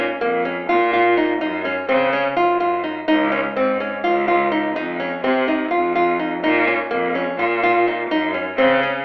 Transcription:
0.00 0.15 A#2 medium
0.00 0.18 C#4 medium
0.21 0.63 F2 medium
0.21 0.42 A#3 medium
0.45 0.66 C#4 medium
0.69 1.32 A#2 medium
0.69 0.90 F4 medium
0.93 1.14 F4 medium
1.17 1.38 D#4 medium
1.41 1.83 F#2 medium
1.41 1.62 D#4 medium
1.65 1.86 C#4 medium
1.89 2.31 C#3 medium
1.89 2.10 C4 medium
2.13 2.34 C#4 medium
2.36 3.00 F#2 medium
2.36 2.57 F4 medium
2.60 2.81 F4 medium
2.84 3.05 D#4 medium
3.08 3.50 C#2 medium
3.08 3.29 D#4 medium
3.32 3.53 C#4 medium
3.56 3.98 G#2 medium
3.56 3.77 C4 medium
3.80 4.01 C#4 medium
4.04 4.67 C#2 medium
4.04 4.25 F4 medium
4.28 4.49 F4 medium
4.52 4.73 D#4 medium
4.75 5.17 F2 medium
4.75 4.97 D#4 medium
5.00 5.21 C#4 medium
5.23 5.65 C3 medium
5.23 5.45 C4 medium
5.48 5.69 D#4 medium
5.71 6.34 F2 medium
5.71 5.92 F4 medium
5.95 6.16 F4 medium
6.19 6.40 D#4 soft
6.43 6.85 A#2 medium
6.43 6.64 D#4 medium
6.67 6.88 C#4 medium
6.90 7.33 F2 medium
6.90 7.12 A#3 medium
7.15 7.36 C#4 medium
7.38 8.01 A#2 medium
7.38 7.60 F4 medium
7.63 7.84 F4 medium
7.87 8.08 D#4 medium
8.10 8.52 F#2 medium
8.10 8.32 D#4 medium
8.34 8.55 C#4 medium
8.57 9.00 C#3 medium
8.57 8.79 C4 medium
8.83 9.04 C#4 medium

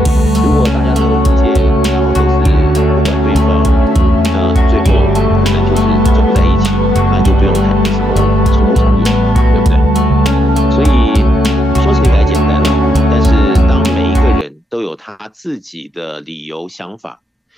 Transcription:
0.00 0.35 A3 medium
0.00 0.12 B3 soft
0.00 2.15 F#4 medium
0.05 0.48 D2 medium
0.05 4.81 F#4 medium
0.05 1.26 A4 medium
0.05 4.81 C#5 medium
0.05 2.43 F#5 medium
0.05 14.41 A5 medium
0.05 kick medium
0.05 closed hi-hat medium
0.05 crash medium
0.35 0.95 A3 soft
0.35 closed hi-hat soft
0.50 1.36 C#2 medium
0.65 1.25 C#4 medium
0.65 snare loud
0.65 closed hi-hat medium
0.96 1.56 A3 medium
0.96 closed hi-hat soft
1.25 1.85 C#4 medium
1.25 kick medium
1.25 closed hi-hat medium
1.55 2.12 C#2 medium
1.55 2.75 A3 medium
1.55 kick medium
1.55 closed hi-hat soft
1.84 3.04 C#4 medium
1.84 3.06 F#4 medium
1.84 snare loud
1.84 closed hi-hat medium
2.15 2.44 C#2 medium
2.15 4.55 F#4 medium
2.15 closed hi-hat soft
2.45 3.32 D2 loud
2.45 5.95 D3 medium
2.45 4.83 E5 medium
2.45 kick medium
2.45 closed hi-hat medium
2.75 3.35 A3 medium
2.75 closed hi-hat soft
3.05 3.64 C#4 medium
3.05 snare loud
3.05 closed hi-hat medium
3.35 3.78 D2 medium
3.35 3.95 A3 medium
3.35 closed hi-hat medium
3.65 4.24 C#4 medium
3.65 kick medium
3.65 closed hi-hat medium
3.95 4.82 E2 medium
3.95 5.15 A3 medium
3.95 kick medium
3.95 closed hi-hat soft
4.25 4.91 C#4 medium
4.25 snare loud
4.25 closed hi-hat medium
4.55 6.95 F#4 medium
4.55 kick medium
4.55 closed hi-hat soft
4.85 5.28 G1 medium
4.85 9.61 G3 medium
4.85 7.24 G3 medium
4.85 9.61 B4 medium
4.85 9.61 F#5 medium
4.85 kick loud
4.85 closed hi-hat medium
5.15 5.75 A3 medium
5.15 closed hi-hat soft
5.30 6.16 F#1 medium
5.45 6.04 B3 medium
5.45 snare loud
5.45 closed hi-hat medium
5.76 6.35 A3 medium
5.76 closed hi-hat soft
6.05 6.64 B3 medium
6.05 kick medium
6.05 closed hi-hat medium
6.35 6.92 F#1 medium
6.35 7.55 A3 soft
6.35 kick medium
6.35 closed hi-hat soft
6.65 7.84 B3 medium
6.65 snare loud
6.65 closed hi-hat medium
6.95 7.24 F#1 medium
6.95 9.35 F#4 medium
6.95 closed hi-hat soft
7.25 9.65 G3 medium
7.25 kick loud
7.25 closed hi-hat medium
7.55 8.15 A3 soft
7.55 closed hi-hat soft
7.85 8.44 B3 medium
7.85 snare loud
7.85 closed hi-hat medium
8.15 8.58 G1 medium
8.15 8.75 A3 medium
8.15 closed hi-hat soft
8.45 9.04 B3 soft
8.45 kick medium
8.45 closed hi-hat medium
8.76 9.62 A1 medium
8.76 9.95 A3 soft
8.76 kick medium
8.76 closed hi-hat soft
9.05 9.71 B3 medium
9.05 snare loud
9.05 closed hi-hat medium
9.35 11.75 F#4 medium
9.35 kick medium
9.35 closed hi-hat soft
9.64 10.08 D2 medium
9.64 14.41 F#4 medium
9.64 14.41 C#5 medium
9.64 14.41 F#5 medium
9.64 kick loud
9.64 closed hi-hat medium
9.95 10.55 A3 soft
9.95 closed hi-hat soft
10.10 10.96 C#2 medium
10.26 10.84 C#4 medium
10.26 snare loud
10.26 closed hi-hat medium
10.56 11.15 A3 soft
10.56 closed hi-hat soft
10.85 11.44 C#4 medium
10.85 kick medium
10.85 closed hi-hat medium
11.15 11.72 C#2 medium
11.15 12.35 A3 medium
11.15 kick medium
11.15 closed hi-hat soft
11.45 12.64 C#4 medium
11.45 snare medium
11.45 closed hi-hat medium
11.75 12.04 C#2 medium
11.75 14.15 F#4 medium
11.75 closed hi-hat medium
12.05 12.91 D2 medium
12.05 14.41 D3 medium
12.05 kick loud
12.05 closed hi-hat medium
12.34 12.94 A3 medium
12.34 13.55 A4 medium
12.34 closed hi-hat soft
12.65 13.23 C#4 medium
12.65 snare loud
12.65 closed hi-hat medium
12.95 13.38 D2 medium
12.95 13.55 A3 medium
12.95 closed hi-hat medium
13.24 13.84 C#4 medium
13.24 kick medium
13.24 closed hi-hat medium
13.55 14.41 E2 medium
13.55 14.41 A3 soft
13.55 kick medium
13.55 closed hi-hat soft
13.85 14.41 C#4 medium
13.85 snare loud
13.85 closed hi-hat medium
14.15 14.41 F#4 medium
14.15 kick medium
14.15 closed hi-hat soft

